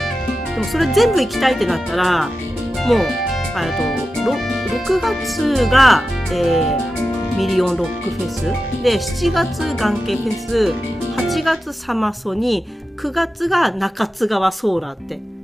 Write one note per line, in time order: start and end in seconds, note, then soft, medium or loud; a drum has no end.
0.00 0.18 F1 loud
0.00 0.26 F3 medium
0.00 0.27 G3 medium
0.00 0.27 C4 medium
0.00 0.28 G4 medium
0.00 0.12 D5 loud
0.00 0.10 F5 medium
0.10 0.47 C5 loud
0.10 0.44 F5 loud
0.10 high conga soft
0.10 claves medium
0.10 maracas soft
0.19 0.44 D2 medium
0.27 0.62 F3 soft
0.27 0.62 G3 soft
0.27 0.62 C4 medium
0.27 0.45 G4 medium
0.27 0.63 G4 medium
0.27 high conga loud
0.27 short guiro medium
0.27 maracas soft
0.44 0.71 F1 loud
0.44 0.80 F4 medium
0.44 0.82 A#4 loud
0.44 0.80 F5 medium
0.44 high conga soft
0.44 short guiro medium
0.44 maracas medium
0.63 muted nylon-string guitar stroke medium
0.63 high conga soft
0.63 low conga medium
0.63 long guiro medium
0.63 claves medium
0.63 maracas medium
0.72 1.05 F1 medium
0.80 0.97 G3 medium
0.80 1.15 C4 medium
0.80 0.98 C4 medium
0.80 0.97 G4 medium
0.80 1.16 C5 loud
0.80 1.15 F5 loud
0.80 high conga soft
0.80 low conga medium
0.80 maracas soft
0.98 1.15 F3 medium
0.98 1.15 G3 medium
0.98 1.15 C4 medium
0.98 1.14 G4 medium
0.98 high conga medium
0.98 short guiro medium
0.98 maracas soft
1.07 1.32 A1 loud
1.15 1.33 G3 medium
1.15 1.33 C4 medium
1.15 1.50 F4 medium
1.15 1.32 G4 medium
1.15 high conga medium
1.15 short guiro medium
1.15 maracas medium
1.33 1.58 A#1 medium
1.33 1.67 D3 medium
1.33 1.67 A#3 medium
1.33 1.68 D4 medium
1.33 1.69 F4 loud
1.33 1.53 D5 loud
1.33 1.52 F5 medium
1.33 high conga soft
1.33 long guiro medium
1.33 claves medium
1.33 maracas medium
1.50 1.88 A#4 medium
1.50 1.86 D5 medium
1.50 1.68 D5 medium
1.50 high conga soft
1.50 maracas soft
1.59 1.85 G1 medium
1.68 2.02 D3 medium
1.68 2.02 A#3 soft
1.68 2.03 D4 medium
1.68 2.03 F4 medium
1.68 1.86 A#4 medium
1.68 high conga loud
1.68 short guiro medium
1.68 maracas soft
1.86 2.11 A#1 medium
1.86 2.20 F4 medium
1.86 2.22 A4 medium
1.86 2.21 D5 medium
1.86 short guiro medium
1.86 claves medium
1.86 maracas medium
2.03 muted nylon-string guitar stroke medium
2.03 high conga soft
2.03 long guiro medium
2.03 maracas medium
2.12 2.46 A#1 medium
2.21 2.38 A#3 medium
2.21 2.56 D4 medium
2.21 2.38 D4 medium
2.21 2.38 F4 medium
2.21 high conga soft
2.21 maracas soft
2.38 2.55 D3 soft
2.38 2.56 A#3 medium
2.38 2.55 D4 medium
2.38 2.54 F4 medium
2.38 high conga soft
2.38 short guiro medium
2.38 claves medium
2.38 maracas soft
2.47 2.73 F#1 medium
2.55 2.74 A#3 medium
2.55 2.73 D4 medium
2.55 2.73 F4 medium
2.55 2.74 F4 medium
2.55 short guiro medium
2.55 maracas medium
2.73 2.99 F1 medium
2.73 3.08 F3 medium
2.73 3.08 G3 medium
2.73 3.08 C4 medium
2.73 3.09 G4 medium
2.73 2.95 F5 loud
2.73 2.93 A5 loud
2.73 high conga soft
2.73 long guiro medium
2.73 maracas medium
2.92 3.27 D5 loud
2.92 3.26 F5 loud
2.92 high conga soft
2.92 claves medium
2.92 maracas soft
3.00 3.25 D2 medium
3.09 3.43 F3 medium
3.09 3.43 G3 medium
3.09 3.43 C4 soft
3.09 3.26 G4 medium
3.09 3.44 G4 medium
3.09 high conga loud
3.09 short guiro medium
3.09 maracas soft
3.26 3.52 F1 loud
3.26 3.61 F4 medium
3.26 3.65 C5 loud
3.26 3.62 F5 loud
3.26 high conga soft
3.26 short guiro medium
3.26 maracas medium
3.44 muted nylon-string guitar stroke medium
3.44 high conga soft
3.44 low conga medium
3.44 long guiro medium
3.44 claves medium
3.44 maracas medium
3.53 3.86 F1 medium
3.61 3.78 G3 medium
3.61 3.96 C4 medium
3.61 3.79 C4 medium
3.61 3.78 G4 medium
3.61 3.98 D5 loud
3.61 3.97 F5 medium
3.61 high conga soft
3.61 low conga medium
3.61 maracas soft
3.79 3.96 F3 medium
3.79 3.96 G3 medium
3.79 3.96 C4 soft
3.79 3.95 G4 medium
3.79 high conga medium
3.79 short guiro medium
3.79 maracas soft
3.88 4.13 F2 loud
3.96 4.14 G3 medium
3.96 4.14 C4 medium
3.96 4.31 F4 medium
3.96 4.14 G4 medium
3.96 high conga medium
3.96 short guiro medium
3.96 maracas medium
4.14 4.39 A#1 medium
4.14 4.48 D3 medium
4.14 4.49 A#3 medium
4.14 4.49 D4 medium
4.14 4.50 F4 medium
4.14 4.35 F5 loud
4.14 4.34 A#5 medium
4.14 long guiro medium
4.14 claves medium
4.14 maracas loud
4.32 4.49 D5 medium
4.32 4.68 D5 loud
4.32 4.67 F5 loud
4.32 high conga soft
4.32 maracas soft
4.40 4.66 G1 medium
4.49 4.83 D3 medium
4.49 4.84 A#3 soft
4.49 4.84 D4 medium
4.49 4.84 F4 medium
4.49 4.67 A#4 medium
4.49 high conga loud
4.49 short guiro medium
4.49 maracas soft
4.67 4.92 A#1 loud
4.67 5.01 F4 medium
4.67 5.06 C5 loud
4.67 5.03 F5 medium
4.67 short guiro medium
4.67 claves medium
4.67 maracas medium
4.85 muted nylon-string guitar stroke medium
4.85 high conga soft
4.85 long guiro medium
4.85 maracas loud
4.93 5.27 A#1 medium
5.02 5.19 A#3 medium
5.02 5.37 D4 medium
5.02 5.20 D4 medium
5.02 5.19 F4 medium
5.02 5.39 D5 loud
5.02 5.38 F5 medium
5.02 high conga soft
5.02 maracas soft
5.20 5.37 D3 medium
5.20 5.37 A#3 soft
5.20 5.37 D4 medium
5.20 high conga soft
5.20 short guiro medium
5.20 claves medium
5.20 maracas soft
5.29 5.54 G1 medium
5.37 5.55 A#3 medium
5.37 5.55 D4 medium
5.37 5.54 F4 medium
5.37 5.55 F4 medium
5.37 short guiro medium
5.37 maracas medium
5.55 5.80 F1 loud
5.55 5.89 F3 medium
5.55 5.90 G3 medium
5.55 5.90 C4 medium
5.55 5.90 G4 medium
5.55 5.73 C5 loud
5.55 5.72 F5 medium
5.55 high conga soft
5.55 long guiro medium
5.55 maracas loud
5.73 6.07 A4 medium
5.73 6.06 C5 medium
5.73 high conga soft
5.73 claves medium
5.73 maracas soft
5.82 6.07 D2 medium
5.90 6.24 F3 medium
5.90 6.25 G3 medium
5.90 6.25 C4 medium
5.90 6.08 G4 medium
5.90 6.25 G4 medium
5.90 high conga loud
5.90 short guiro medium
5.90 maracas soft
6.08 6.33 F1 loud
6.08 6.42 F4 medium
6.08 6.29 G4 medium
6.08 6.28 A#4 medium
6.08 high conga soft
6.08 short guiro medium
6.08 maracas medium
6.26 6.79 F4 medium
6.26 6.78 A4 medium
6.26 muted nylon-string guitar stroke medium
6.26 high conga soft
6.26 low conga medium
6.26 long guiro medium
6.26 claves medium
6.26 maracas medium
6.34 6.68 F1 medium
6.43 6.60 G3 medium
6.43 6.78 C4 loud
6.43 6.60 C4 medium
6.43 6.60 G4 medium
6.43 high conga soft
6.43 maracas soft
6.61 6.78 F3 medium
6.61 6.78 G3 medium
6.61 6.78 C4 medium
6.61 6.77 G4 medium
6.61 high conga medium
6.61 short guiro medium
6.61 maracas soft
6.69 6.95 A1 loud
6.78 6.96 G3 medium
6.78 6.96 C4 medium
6.78 7.13 F4 medium
6.78 7.99 F4 medium
6.78 6.95 G4 medium
6.78 7.98 A#4 medium
6.78 high conga medium
6.78 short guiro medium
6.78 maracas medium
6.96 7.21 A#1 loud
6.96 7.30 D3 medium
6.96 7.31 A#3 medium
6.96 7.31 D4 medium
6.96 7.31 F4 medium
6.96 high conga soft
6.96 long guiro medium
6.96 claves medium
6.96 maracas medium
7.14 7.31 D5 medium
7.14 maracas soft
7.22 7.47 G1 loud
7.31 7.65 D3 soft
7.31 7.65 A#3 medium
7.31 7.66 D4 soft
7.31 7.66 F4 soft
7.31 7.48 A#4 medium
7.31 high conga loud
7.31 short guiro medium
7.31 maracas soft
7.49 7.74 A#1 medium
7.49 7.83 F4 medium
7.49 short guiro medium
7.49 claves medium
7.49 maracas medium
7.66 muted nylon-string guitar stroke medium
7.66 high conga soft
7.66 long guiro medium
7.66 maracas medium
7.75 8.09 A#1 medium
7.83 8.00 A#3 medium
7.83 8.18 D4 medium
7.83 8.01 D4 medium
7.83 8.01 F4 medium
7.83 high conga soft
7.83 maracas soft
8.01 8.18 D3 medium
8.01 8.18 A#3 medium
8.01 8.19 D4 medium
8.01 8.18 F4 medium
8.01 high conga soft
8.01 short guiro medium
8.01 claves medium
8.01 maracas soft
8.11 8.36 G1 medium
8.19 8.37 A#3 medium
8.19 8.36 D4 medium
8.19 8.36 F4 medium
8.19 short guiro medium
8.19 maracas medium
8.36 8.62 F1 loud
8.36 8.70 F3 medium
8.36 8.71 G3 medium
8.36 8.54 C4 medium
8.36 8.72 C4 medium
8.36 8.72 G4 medium
8.36 high conga soft
8.36 long guiro medium
8.36 maracas medium
8.54 8.89 G4 medium
8.54 high conga soft
8.54 claves medium
8.54 maracas soft
8.63 8.80 F1 medium
8.72 9.06 F3 medium
8.72 9.07 G3 soft
8.72 9.07 C4 medium
8.72 9.07 G4 medium
8.72 high conga medium
8.72 short guiro medium
8.72 maracas soft
8.81 9.06 F1 medium
8.90 9.24 C5 medium
8.90 high conga soft
8.90 short guiro medium
8.90 maracas medium
9.07 9.32 F1 loud
9.07 muted nylon-string guitar stroke medium
9.07 high conga soft
9.07 low conga medium
9.07 long guiro medium
9.07 claves medium
9.07 maracas medium
9.24 9.42 G3 medium
9.24 9.42 C4 medium
9.24 9.41 G4 medium
9.24 9.59 G4 medium
9.24 high conga soft
9.24 low conga medium
9.24 maracas soft
9.34 9.50 C2 medium
9.42 9.59 F3 soft
9.42 9.59 G3 medium
9.42 9.59 C4 medium
9.42 9.58 G4 medium
9.42 high conga medium
9.42 short guiro medium
9.42 maracas soft
9.51 9.79 F2 loud
9.59 9.77 G3 medium
9.59 9.94 A#3 medium
9.59 9.77 C4 medium
9.59 9.77 G4 medium
9.59 high conga medium
9.59 short guiro medium
9.59 maracas medium
9.78 10.03 A#1 loud
9.78 10.11 D3 medium
9.78 10.12 A#3 medium
9.78 10.12 D4 loud
9.78 10.13 F4 medium
9.78 long guiro medium
9.78 claves medium
9.78 maracas loud
9.95 10.29 D4 medium
9.95 high conga soft
9.95 maracas soft
10.04 10.21 A#1 medium
10.12 10.46 D3 soft
10.12 10.47 A#3 medium
10.12 10.47 D4 medium
10.12 10.47 F4 medium
10.12 high conga loud
10.12 short guiro medium
10.12 maracas soft
10.22 10.47 A#1 medium
10.30 10.65 F4 medium
10.30 short guiro medium
10.30 claves medium
10.30 maracas medium
10.48 10.73 A#1 loud
10.48 muted nylon-string guitar stroke medium
10.48 high conga soft
10.48 long guiro medium
10.48 maracas medium
10.65 10.82 A#3 medium
10.65 10.82 D4 medium
10.65 11.00 D4 medium
10.65 10.82 F4 medium
10.65 high conga soft
10.65 maracas soft
10.75 10.91 F2 medium
10.82 11.00 D3 medium
10.82 11.00 A#3 medium
10.82 11.00 D4 medium
10.82 10.99 F4 medium
10.82 high conga soft
10.82 short guiro medium
10.82 claves medium
10.82 maracas soft
10.92 11.17 A#1 loud
11.00 11.18 A#3 medium
11.00 11.18 D4 medium
11.00 11.17 F4 medium
11.00 11.18 G4 medium
11.00 high conga medium
11.00 short guiro medium
11.00 maracas medium
11.18 11.35 F1 loud
11.18 11.32 F2 medium
11.18 11.32 A2 medium
11.18 11.33 F3 medium
11.18 11.33 G3 medium
11.18 11.33 C4 medium
11.18 11.35 F4 loud
11.18 11.33 G4 medium
11.18 11.35 C5 medium
11.18 11.35 F5 loud
11.18 low conga loud
11.18 long guiro loud
11.18 claves loud
11.18 maracas medium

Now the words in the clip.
でもそれ全部行きたいってなったら、もう、えっと、6月が、えー、ミリオンロックフェス。で、7月眼系フェス。8月サマソに、9月が中津川ソーラーって、